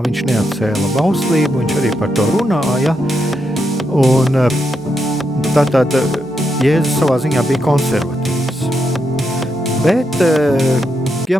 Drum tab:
HH |-o-o-o-o|-o-o-o-o|-o-o-o-o|-o-o-o-o|
BD |o-o-o-o-|o-o-o-o-|o-o-o-o-|o-o-o-o-|

HH |-o-o-o-o|-o-o-o-o|
BD |o-o-o-o-|o-o-o-o-|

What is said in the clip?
neatcēla bauslību, viņš arī par to runāja. Un, uh, tātad Jēzus savā ziņā bija konservatīvs. Bet, eh, ja